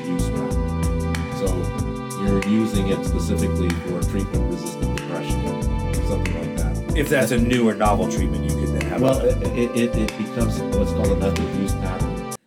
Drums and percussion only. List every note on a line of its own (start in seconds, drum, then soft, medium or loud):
0.04 cabasa soft
0.19 cabasa medium
0.36 high conga medium
0.36 cabasa soft
0.51 kick loud
0.51 cabasa soft
0.68 cabasa soft
0.83 finger snap soft
0.83 kick loud
0.83 high conga medium
0.83 low conga medium
0.83 cabasa medium
1.00 cabasa soft
1.15 finger snap medium
1.15 cabasa soft
1.32 high conga medium
1.32 cabasa soft
1.46 kick medium
1.46 cabasa medium
1.64 cabasa soft
1.78 kick loud
1.78 high conga medium
1.78 cabasa soft
1.96 cabasa soft
2.11 cabasa medium
2.28 high conga medium
2.28 cabasa soft
2.42 finger snap medium
2.42 cabasa soft
2.60 cabasa soft
2.75 cabasa medium
2.91 high conga medium
2.91 cabasa soft
3.06 kick loud
3.06 cabasa soft
3.24 cabasa soft
3.38 high conga medium
3.38 low conga medium
3.38 cabasa medium
3.56 cabasa soft
3.70 finger snap medium
3.70 cabasa soft
3.87 high conga medium
3.87 cabasa soft
4.02 kick medium
4.02 cabasa medium
4.19 cabasa soft
4.34 kick medium
4.34 high conga medium
4.34 cabasa soft
4.51 cabasa soft
4.66 cabasa medium
4.83 high conga medium
4.83 cabasa soft
4.98 finger snap medium
4.98 cabasa soft
5.15 cabasa soft
5.30 cabasa medium
5.46 high conga medium
5.46 cabasa soft
5.61 kick loud
5.61 cabasa soft
5.79 cabasa soft
5.93 finger snap soft
5.93 kick medium
5.93 high conga medium
5.93 low conga medium
5.93 cabasa medium
6.11 cabasa soft
6.26 finger snap medium
6.26 cabasa soft
6.43 high conga medium
6.43 cabasa soft
6.57 kick medium
6.57 cabasa medium
6.75 cabasa soft
6.89 kick loud
6.89 high conga medium
6.89 cabasa soft
7.06 finger snap soft
7.06 cabasa soft
7.22 cabasa medium
7.39 high conga medium
7.39 cabasa soft
7.53 finger snap medium
7.53 cabasa soft
7.71 cabasa soft
7.85 cabasa medium
8.02 high conga medium
8.02 cabasa soft
8.17 kick loud
8.17 cabasa soft
8.34 cabasa soft
8.48 high conga medium
8.48 low conga medium
8.48 cabasa medium
8.66 cabasa soft
8.81 finger snap medium
8.81 cabasa soft
8.98 high conga medium
8.98 cabasa soft
9.12 kick medium
9.12 cabasa medium
9.30 cabasa soft
9.44 kick loud
9.44 high conga medium
9.44 cabasa soft
9.62 cabasa soft
9.77 cabasa medium
9.93 high conga medium
9.93 cabasa soft
10.08 finger snap loud
10.08 cabasa soft
10.26 cabasa soft
10.41 cabasa medium
10.56 high conga medium
10.56 cabasa soft
10.72 kick loud
10.72 cabasa soft
10.90 cabasa soft
11.04 finger snap soft
11.04 kick loud
11.04 high conga medium
11.04 low conga medium
11.04 cabasa medium
11.22 cabasa soft
11.36 finger snap loud
11.36 cabasa soft
11.52 high conga medium
11.52 cabasa soft
11.68 kick medium
11.68 cabasa medium
11.85 cabasa soft
12.00 kick loud
12.00 high conga medium
12.00 cabasa soft
12.17 cabasa soft
12.32 cabasa medium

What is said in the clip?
use patent. So you're using it specifically for treatment resistant depression or something like that. If that's a new or novel treatment, you could then have. Well, a, it, it, it becomes what's called a method of use patent,